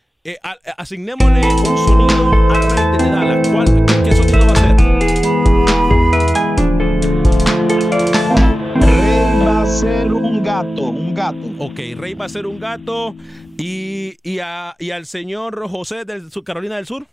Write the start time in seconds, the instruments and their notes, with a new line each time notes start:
1.20 808-style bass A1, tine electric piano E3, analog synth pad A3 E4 C5, clean electric guitar C4, kick, closed hi-hat
1.43 tine electric piano E3, clean electric guitar A4, flute B5, closed hi-hat
1.50 closed hi-hat
1.58 closed hi-hat
1.65 tine electric piano A3, flute C6, closed hi-hat
1.87 808-style bass A1, tine electric piano E3, kick, closed hi-hat
2.10 tine electric piano E3, snare, clap, closed hi-hat
2.32 808-style bass A1, tine electric piano E3, clean electric guitar A4, kick
2.54 clean electric guitar C5, tine electric piano E5, closed hi-hat
2.62 closed hi-hat
2.70 closed hi-hat
2.77 808-style bass E2, tine electric piano A3, clean electric guitar A5, closed hi-hat
2.99 tine electric piano E3, clean electric guitar C4, closed hi-hat
3.22 tine electric piano E3, clean electric guitar A4
3.44 tine electric piano A3, closed hi-hat
3.67 808-style bass A2, tine electric piano E3, kick, closed hi-hat
3.89 tine electric piano E3, snare, clap, closed hi-hat
4.00 808-style bass E2
4.11 808-style bass E2, tine electric piano E3, clean electric guitar A4, kick, closed hi-hat
4.17 closed hi-hat
4.23 closed hi-hat
4.28 closed hi-hat
4.33 808-style bass A1, clean electric guitar C5, tine electric piano E5, kick, closed hi-hat
4.41 closed hi-hat
4.49 closed hi-hat
4.56 808-style bass E2, tine electric piano A3, clean electric guitar A5, kick, snare, clap, closed hi-hat
4.67 808-style bass A1, kick
4.78 808-style bass E1, tine electric piano E3, analog synth pad E3 B3 G#4, clean electric guitar B3, kick, closed hi-hat
5.01 tine electric piano E3, clean electric guitar G#4, flute G#5, closed hi-hat
5.08 closed hi-hat
5.16 closed hi-hat
5.23 tine electric piano G#3, flute B5, closed hi-hat
5.46 808-style bass E1, tine electric piano E3, kick, closed hi-hat
5.68 tine electric piano E3, snare, clap, closed hi-hat
5.90 808-style bass E2, tine electric piano E3, clean electric guitar G#4, kick
6.13 clean electric guitar B4, tine electric piano E5, closed hi-hat
6.20 closed hi-hat
6.28 closed hi-hat
6.35 tine electric piano G#3, clean electric guitar G#5, closed hi-hat
6.58 808-style bass D1, analog synth pad D3 A3 F4, tine electric piano F3, clean electric guitar D4, closed hi-hat
6.80 tine electric piano F3, clean electric guitar A4
7.02 tine electric piano A3, closed hi-hat
7.25 808-style bass D1, tine electric piano F3, kick, closed hi-hat
7.32 closed hi-hat
7.40 closed hi-hat
7.47 tine electric piano F3, snare, clap, closed hi-hat
7.70 tine electric piano F3, clean electric guitar A4, closed hi-hat
7.81 closed hi-hat
7.92 clean electric guitar D5, tine electric piano F5, closed hi-hat
7.99 closed hi-hat
8.07 closed hi-hat
8.14 tine electric piano A3, flute A5, clean electric guitar A5, snare, clap, open hi-hat
8.31 tine electric piano E3 A3, clean electric guitar C4
8.37 808-style bass A1, analog synth pad A3 E4 C5, tine electric piano C4, clean electric guitar E4, flute A5, kick, snare
8.43 tine electric piano E4, clean electric guitar A4
8.75 tine electric piano E3, clean electric guitar C4
8.79 808-style bass A1, tine electric piano A3 C4, clean electric guitar E4, flute A5, kick, crash
8.87 tine electric piano E4, clean electric guitar A4